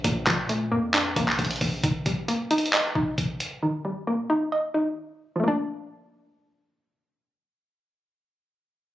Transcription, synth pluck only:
X:1
M:4/4
L:1/8
Q:1/4=134
K:Bb
V:1 name="Synth pluck"
[B,,B,D] F, A, B, D B,3 | E, G, B, E e E3 | E, G, B, E e E3 | [F,A,B,D]8- |
[F,A,B,D]8 |]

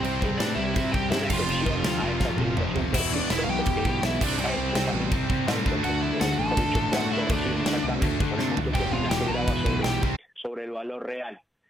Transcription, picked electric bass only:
X:1
M:4/4
L:1/8
Q:1/4=165
K:Ephr
V:1 name="Picked electric bass" clef=bass
C,, C,, A,, C,, C, C,, G,, F,,, | F,,, F,,, D,, F,,, F,, F,,, F,,,2 | E,,,2 E,,, B,,, E,,, B,,, B,,, C,, | C,, C,, C,, A,,, C,, C, A,, D,, |
D,,2 D,, A,,, D,, A,,, A,,2 | D,, D,, D,, C,, D,, D, C, D,, | E,,,2 E,,, B,,, E,,, B,,, B,,, C,, |]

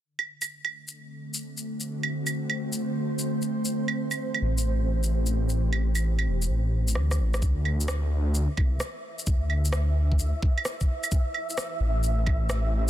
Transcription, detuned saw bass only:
X:1
M:4/4
L:1/8
Q:"Swing 16ths" 1/4=130
K:Dmix
V:1 name="Detuned saw bass" clef=bass
z8 | z8 | z3 A,,,4- A,,,- | A,,,3 E,,, A,,,2 D,, A,,, |
D,,4 z C,, z2 | D,,4 z4 | z3 A,,,4- A,,, |]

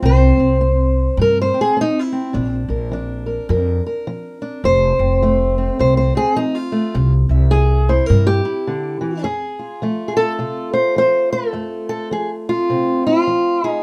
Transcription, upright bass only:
X:1
M:4/4
L:1/8
Q:"Swing" 1/4=104
K:F
V:1 name="Upright bass" clef=bass
C,, C,,3 G,, z3 | B,,, B,,,3 F,, z3 | F,,, F,,,3 C,, z3 | C,, C,,3 G,, z3 |
z8 | z8 |]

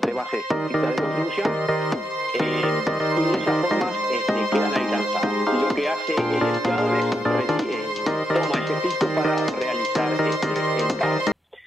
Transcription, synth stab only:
X:1
M:4/4
L:1/16
Q:"Swing 16ths" 1/4=127
K:Eb
V:1 name="Synth stab"
z4 [E,EGBde] z [E,EGBde] z [E,EGBde]2 z2 [E,EGBde]2 [E,EGBde]2 | z4 [E,EGBde]2 [E,EGBde] z [E,EGBde] [E,EGBde]4 [E,EGBde] z [A,EGBde] | z4 [A,EGAce] z [A,EGAcf] z [A,EGAce]2 z2 [A,EGAce]2 [EGAcf]2 | z4 [B,,DFABg]2 [B,,DFABd] z [B,,DFABf] [B,,DFABf]4 [B,,DFABd] z [E,DFABd] |
z4 [E,EGBde] z [E,EGBde] z [E,EGBde]2 z2 [E,EGBde]2 [E,EGBde]2 | z4 [E,EGBde]2 [E,EGBde] z [E,EGBde] [E,EGBde]4 [E,EGBde] z [A,EGBde] |]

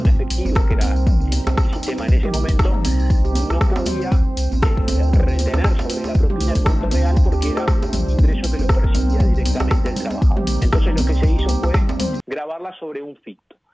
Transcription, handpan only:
X:1
M:4/4
L:1/16
Q:"Swing 16ths" 1/4=118
K:Cdor
V:1 name="Handpan"
C z2 C B B, C z4 C z4 | z G B, z E z C z E G B, z G, C c z | C z2 C A A, C z4 C z4 | z G A, z D z C z D G D c A, G G, z |
C z2 C B B, C z4 C z4 | z G B, z E z C z E G B, z G, C c z |]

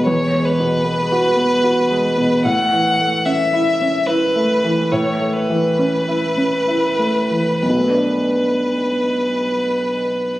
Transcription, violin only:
X:1
M:3/4
L:1/8
Q:1/4=70
K:Bdor
V:1 name="Violin"
c B4- B | f2 e2 B2 | c B4- B | B6 |]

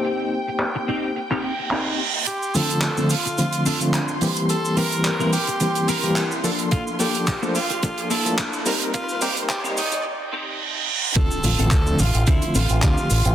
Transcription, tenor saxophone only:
X:1
M:4/4
L:1/8
Q:"Swing 16ths" 1/4=108
K:Dm
V:1 name="Tenor saxophone"
z8 | G A A F2 A z2 | A B B G2 B z2 | F G G F2 A z2 |
F G G _E z4 | A2 A F E F F2 |]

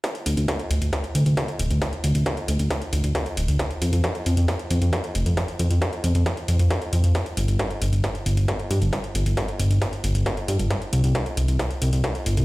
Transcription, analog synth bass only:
X:1
M:4/4
L:1/16
Q:1/4=135
K:Cdor
V:1 name="Analog synth bass" clef=bass
z2 D,, D,, z2 D,, D,, z2 D,, D,, z2 D,,, D,, | z2 D,, D,, z2 D,, D,, z2 D,, D,, z2 D,,, D,, | z2 F,, F,, z2 F,, F,, z2 F,, F,, z2 F,,, F,, | z2 F,, F,, z2 F,, F,, z2 F,, F,, z2 F,, F,, |
z2 G,,, G,,, z2 G,,, G,,, z2 G,,, G,,, z2 G,, G,,, | z2 G,,, G,,, z2 G,,, G,,, z2 G,,, G,,, z2 G,, G,,, | z2 C,, C,, z2 C,, C,, z2 C,, C,, z2 G,,, C,, |]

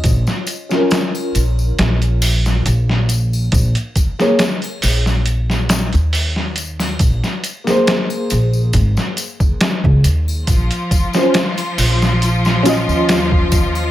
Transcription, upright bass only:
X:1
M:4/4
L:1/16
Q:"Swing 16ths" 1/4=69
K:Bbm
V:1 name="Upright bass" clef=bass
B,,, z4 z B,,,2 B,,,4 B,,,4 | B,,, z4 z B,,,4- B,,, E,,4- E,, | B,,, z4 z B,,,2 A,,, z4 D,, E,,2 | B,,, z4 z B,,,4- B,,, E,,4- E,, |]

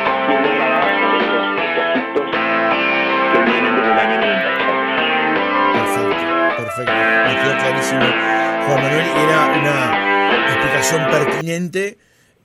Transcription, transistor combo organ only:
X:1
M:6/8
L:1/16
Q:3/8=53
K:Am
V:1 name="Transistor combo organ"
G A8- A2 z | e2 d2 c2 B A G ^F A B | c A G A B c d e B c d e- | e3 z8 z |
c2 B A G2 A6 |]
V:2 name="Transistor combo organ"
[A,C]6 z4 [E,A,C]2 | [E,A,C]6 [E,A,C]2 z4 | [A,C]6 z6 | [E,A,C]12 |
[E,A,C]2 z4 [E,A,C]2 z4 |]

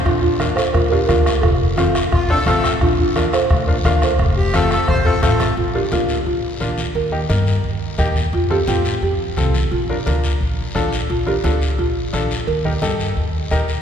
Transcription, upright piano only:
X:1
M:4/4
L:1/8
Q:1/4=174
K:Bb
V:1 name="Upright piano"
z2 [B,DF] z2 [B,DF] [B,DF] z | z2 [A,CF] z2 [A,CD] [A,CF] z | z2 [B,DF] z2 [B,DF] [B,DF] z | z2 [A,CF] z2 [A,CF] [A,CF] z |
z [B,DF] [B,DF] z3 [B,DF] z | z [B,EG] [B,EB] z3 [B,EG] z | z [CFA] [CFG] z3 [CFA] z | z [DFB] [DFB] z3 [DFA] z |
z [DFB] [DFA] z3 [DFA] z | z [EGB] [EGA] z3 [EGB] z |]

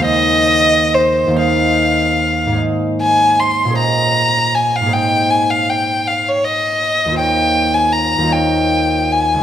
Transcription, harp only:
X:1
M:6/8
L:1/8
Q:3/8=52
K:Ebmix
V:1 name="Harp"
[E,,B,Gcef]3 [E,,B,Gce]3 | [A,,B,Ace]3 [B,,DAce]3 | [A,,B,Ace]6 | [E,,B,Fcd]3 [E,,B,Fcd]3 |]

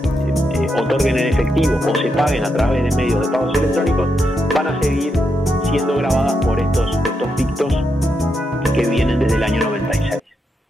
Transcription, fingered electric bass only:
X:1
M:4/4
L:1/16
Q:"Swing 16ths" 1/4=94
K:F#m
V:1 name="Fingered electric bass" clef=bass
C,,2 z E,, z2 C,, z C,,2 E,, z4 z | F,,,2 z A,,, z2 F,,, z F,,,2 z F,,, z2 C,, z | F,,,2 z A,,, z2 F,,, z F,,,2 z F,,, z2 C,, z | C,,2 z E,, z2 C,, z C,,2 z C,, z2 G,,, z |]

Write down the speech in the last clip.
eh, otorguen en efectivo o se paguen a través de medios de pagos electrónicos, van a seguir siendo grabadas por estos, estos fictos que vienen desde el año 96.